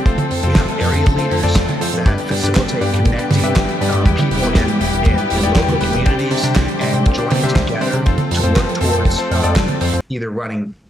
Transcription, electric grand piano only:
\new Staff \with { instrumentName = "Electric grand piano" } { \time 4/4 \key f \lydian \tempo 4 = 120 <c' f' a' c''>8. <c' f' a' c''>8. <c' f' a' c''>8. <c' f' a' c''>8 <c' f' a' d''>8. <c' f' a' c''>8 | <d' g' b' d''>8. <d' g' b' d''>8. <d' g' b' d''>8. <d' g' b' d''>8 <d' g' b' e''>8. <d' g' b' d''>8 | <b e' g' b'>8. <b e' g' b'>8. <b e' g' b'>8. <b e' g' b'>8 <b e' g' d''>8. <b e' g' b'>8 | <d' g' c'' d''>8. <d' g' c'' d''>8. <d' g' c'' d''>8. <d' g' c'' d''>8 <d' g' c'' e''>8. <d' g' c'' d''>8 |
<c' f' a' c''>8. <c' f' a' c''>8. <c' f' a' c''>8. <c' f' a' c''>8 <c' f' a' d''>8. <c' f' a' c''>8 | }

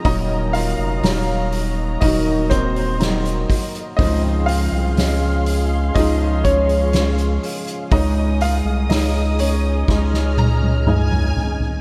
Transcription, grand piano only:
\new Staff \with { instrumentName = "Grand piano" } { \time 4/4 \key des \major \tempo 4 = 61 <ees' ees''>8 <f' f''>4 r8 <ees' ees''>8 <c' c''>4 r8 | <ees' ees''>8 <f' f''>4 r8 <ees' ees''>8 <des' des''>4 r8 | <ees' ees''>8 <f' f''>8 <ees' ees''>8 <des' des''>4. r4 | }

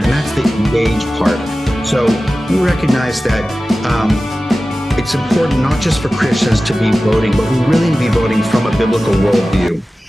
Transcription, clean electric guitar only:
\new Staff \with { instrumentName = "Clean electric guitar" } { \time 4/4 \key d \major \tempo 4 = 149 <a fis'>8. <cis' a'>8. <d' b'>8 <cis' a'>8 <cis' a'>8 <d' b'>8 <cis' a'>8 | <cis' a'>8 <e' cis''>8 <cis' a'>8 <d' b'>8 <cis' a'>8 <cis' a'>8 <a fis'>4 | <b fis'>8. <cis' a'>8. <d' b'>8 <d' a'>8 <cis' a'>8 <d' b'>8 <cis' a'>8 | <b g'>8 <d' b'>8 <b g'>8 <d' b'>8 <d' a'>8 <cis' a'>8 <b g'>4 |
<cis' g'>8. <cis' a'>8. <d' b'>8 <cis' a'>8 <cis' a'>8 <e' b'>8 <cis' a'>8 | <cis' a'>8 <e' cis''>8 <cis' a'>8 <d' b'>8 <cis' a'>8 <cis' a'>8 <b g'>4 | }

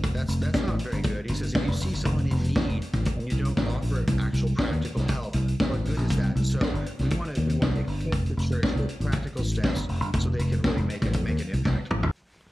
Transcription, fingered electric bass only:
\new Staff \with { instrumentName = "Fingered electric bass" } { \clef bass \time 4/4 \key f \mixolydian \tempo 4 = 119 f,,8 f,,8 r16 a,,16 r16 g,,16 r8 g,,8 r16 f,,16 f,,16 g,,16 | f,,8 f,,8 r16 f,,16 r16 a,,16 r8 c,8 a,,8 bes,,8 | c,8 c,8 r16 ees,16 r16 c,16 r8 c,8 r16 a,,16 a,,16 bes,,16 | c,8 c,8 r16 g,,16 r16 c,16 r8 ees,8 c,8 g,,8 |
f,,8 f,,8 r16 c,16 r16 a,,16 r8 a,,8 r16 g,,16 f,,16 g,,16 | f,,8 f,,8 r16 f,,16 r16 a,,16 f,16 ees,16 r16 c,16 c,16 r16 a,,16 bes,,16 | }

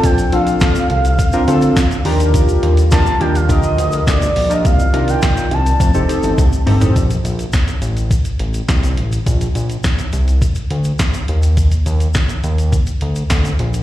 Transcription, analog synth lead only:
\new Staff \with { instrumentName = "Analog synth lead" } { \time 4/4 \key bes \major \tempo 4 = 104 g''8 f''2. r8 | r4 a''8 g''16 f''16 ees''4 d''8. ees''16 | f''8. g''8. a''2 r8 | r1 |
r1 | r1 | }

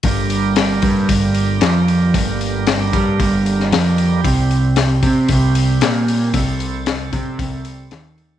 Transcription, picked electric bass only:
\new Staff \with { instrumentName = "Picked electric bass" } { \clef bass \time 4/4 \key g \minor \tempo 4 = 114 g,,4. g,8 g,,4 f,4 | g,,4. g,8 g,,4 f,4 | c,4. c8 c,4 bes,4 | c,4. c8 c,4 ees,4 | }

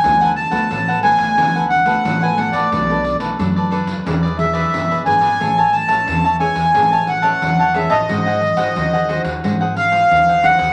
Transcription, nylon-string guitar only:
\new Staff \with { instrumentName = "Nylon-string guitar" } { \time 4/4 \key a \major \tempo 4 = 89 << { <a b fis'>8. <a b fis'>8. <a b fis'>8 <a b fis'>8 r16 <a b fis'>8. <a b fis'>16 r16 | <a d' fis'>16 <a d' fis'>8. <a d' fis'>4 <d' gis' b'>16 r16 <d' gis' b'>4 <d' gis' b'>16 r16 | <cis' gis' b'>8. <cis' b'>8. <cis' gis' b'>16 r16 <cis' gis' b'>8. <cis' b'>8. <cis' gis' b'>8 | <dis' fis' bis'>8 r16 <dis' fis' bis'>8. <dis' fis' bis'>16 r16 <dis' fis' bis'>8 r16 <dis' fis' bis'>8. <dis' fis' bis'>8 | } \\ { d4 a,4 d4 a,4 | b,4 fis4 e4 b,4 | a4 e4 a4 e4 | gis4 dis4 gis4 dis4 | } >> }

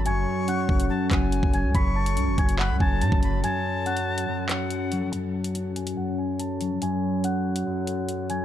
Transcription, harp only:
\new Staff \with { instrumentName = "Harp" } { \clef bass \time 4/4 \key fis \minor \tempo 4 = 142 <fis, fis>4 cis'4 fis,4. fis8 | fis,4 cis'4 fis,4. fis8 | fis,4 cis'4 fis,4. fis8 | fis,4 cis'4 fis,4. fis8 |
fis,4 cis'4 fis,4. fis8 | }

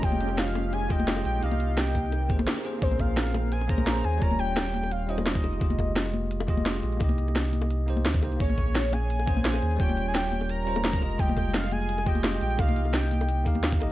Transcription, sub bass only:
\new Staff \with { instrumentName = "Sub bass" } { \clef bass \time 4/4 \key bes \dorian \tempo 4 = 172 f,,2.~ f,,8 bes,,8 | c,2~ c,8 aes,,8 r4 | bes,,2.~ bes,,8 ees,8 | ees,,2. f,,8 f,,8 |
f,,2.~ f,,8 bes,,8 | c,2. ees,8 c,8 | bes,,2.~ bes,,8 ees,8 | ees,,2. f,,8 f,,8 |
f,,2.~ f,,8 bes,,8 | c,2~ c,8 ees,4 g,,8 | }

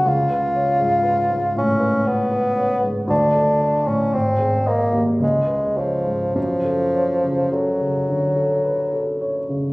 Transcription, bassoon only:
\new Staff \with { instrumentName = "Bassoon" } { \time 3/4 \key cis \phrygian \tempo 4 = 56 eis'4. cis'8 b4 | d'8. cis'16 bis8 ais16 r16 gis8 eis8 | eis4 fis4. r8 | }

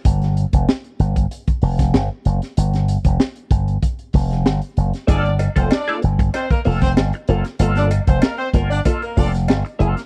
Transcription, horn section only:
\new Staff \with { instrumentName = "Horn section" } { \time 4/4 \key g \dorian \tempo 4 = 95 r1 | r1 | <d' d''>8 r16 <c' c''>16 <d' d''>8 r8 <c' c''>16 <bes bes'>16 r16 <c' c''>16 r4 | r16 <d' d''>16 r16 <c' c''>16 <bes bes'>16 <c' c''>16 r16 <d' d''>16 r16 <bes bes'>16 <d' d''>16 r4 r16 | }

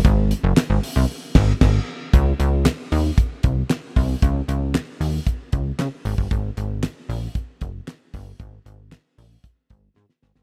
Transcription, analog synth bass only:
\new Staff \with { instrumentName = "Analog synth bass" } { \clef bass \time 4/4 \key aes \mixolydian \tempo 4 = 115 aes,,8. ges,,16 r16 aes,,16 r16 c,16 r8 aes,,8 aes,,8 r8 | des,8 des,8. r16 ees,8 r8 c,8 r8 c,8 | des,8 des,8. r16 ees,8 r8 des,8 des16 r16 aes,,16 g,,16 | aes,,8 aes,,8. r16 bes,,8 r8 ges,,8 r8 g,,8 |
aes,,8 aes,,8. r16 bes,,8 r8 aes,,8 aes,16 r16 aes,,16 g,,16 | }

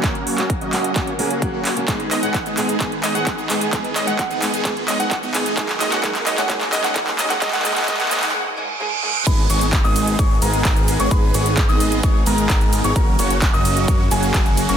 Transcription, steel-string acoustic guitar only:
\new Staff \with { instrumentName = "Steel-string acoustic guitar" } { \time 4/4 \key gis \minor \tempo 4 = 130 <fis ais cis' fis'>16 r8 <fis ais cis' fis'>16 r8 <fis ais cis' fis'>16 r16 <fis ais cis' fis'>16 r16 <fis ais cis' gis'>16 r16 <fis ais cis' fis'>8. <fis ais cis' fis'>16 | <gis, gis b dis' gis'>16 r8 <gis, gis b dis' gis'>16 r8 <gis, gis b dis' gis'>16 r16 <gis, gis b dis' gis'>16 r8 <gis, gis b dis' gis'>16 r8 <gis, gis b dis' gis'>16 r16 | <gis, gis b dis' gis'>16 r8 <gis, gis b dis' gis'>16 r8 <gis, gis b dis' gis'>16 r16 <gis, gis b dis' gis'>16 r8 <gis, gis b dis' gis'>16 r8 <gis, gis b dis' gis'>16 r16 | <gis, gis ais dis' gis'>16 r8 <gis, gis ais dis' gis'>16 <gis, gis ais dis' gis'>16 r8 <gis, gis ais dis' gis'>16 <gis, gis ais dis' gis'>16 r8 <gis, gis ais dis' gis'>16 <gis, gis ais dis' gis'>16 r8 <gis, gis ais dis' gis'>16 |
<gis, gis ais dis' gis'>16 r16 <gis, gis ais dis' gis'>16 r16 <gis, gis ais dis' gis'>16 r16 <gis, gis ais dis' gis'>16 r16 <gis, gis ais dis' gis'>16 r16 <gis, gis ais dis' gis'>16 r16 <gis, gis ais dis' gis'>16 r16 <gis, gis ais dis' gis'>16 r16 | r1 | r1 | r1 | }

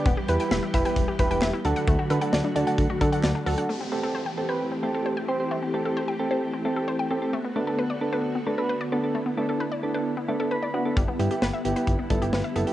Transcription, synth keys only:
\new Staff \with { instrumentName = "Synth keys" } { \time 4/4 \key a \dorian \tempo 4 = 132 << { r1 | r1 | r1 | r1 |
r1 | r2. b''4 | r1 | } \\ { r8 <e' g' b'>16 <e' g' b'>16 r8 <e' g' b'>16 <e' g' b'>16 r8 <e' g' b'>16 <e' g' b'>16 r8 <d' fis' a'>8~ | <d' fis' a'>16 r16 <d' fis' b'>16 <d' fis' a'>16 r8 <d' fis' a'>16 <d' fis' a'>16 r8 <d' fis' a'>16 <d' fis' a'>16 r8 <d' fis' a'>16 <d' fis' a'>16 | r8 <c' g' a'>16 <c' g' a'>16 r8 <c' g' a'>16 <c' g' b'>16 r8 <c' g' a'>16 <c' g' a'>16 r8 <c' g' c''>16 <c' g' c''>16 | r8 <c' g' a'>16 <c' g' a'>16 r8 <c' g' a'>16 <c' g' a'>16 r8 <c' g' a'>16 <c' g' a'>16 r8 <c' g' a'>16 <c' g' a'>16 |
r8 <b d' a'>16 <b d' a'>16 r8 <b d' a'>16 <b d' a'>16 r8 <b d' a'>16 <b d' b'>16 r8 <b d' a'>16 <b d' a'>16 | r8 <b d' a'>16 <b d' a'>16 r8 <b d' a'>16 <b d' a'>16 r8 <b d' a'>16 <b d' a'>16 r8 <b d' fis'>16 <b d' a'>16 | r8 <b e' g'>16 <b e' g'>16 r8 <b e' g'>16 <b e' g'>16 r8 <b e' a'>16 <b e' g'>16 r8 <b e' a'>16 <b e' g'>16 | } >> }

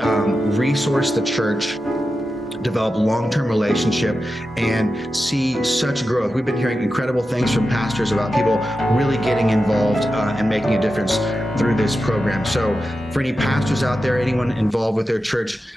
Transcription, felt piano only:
<<
  \new Staff \with { instrumentName = "Felt piano" } { \time 4/4 \key a \major \tempo 4 = 65 << { e''16 r2 r8. e''16 cis''16 b'16 a'16~ | a'16 r2. r8. | r4 <cis'' a''>8 <a' fis''>8 <a' e''>8. <gis' e''>8. <fis' d''>8 | <e' cis''>2 r2 | } \\ { <d' e' f' a'>4 <d' e' f' gis'>4 <d' e' f' gis'>4 r4 | <b e' fis' gis'>4 <b e' fis' gis'>4 <b e' fis' b'>4 <b e' fis' gis'>4 | r1 | r1 | } >> }
  \new Staff \with { instrumentName = "Felt piano" } { \clef bass \time 4/4 \key a \major <d, a,>1 | <e, b,>1 | <cis a b>4. r4 <cis a b>8 r4 | r8 <cis a b>2 <cis a b>8 r4 | }
>>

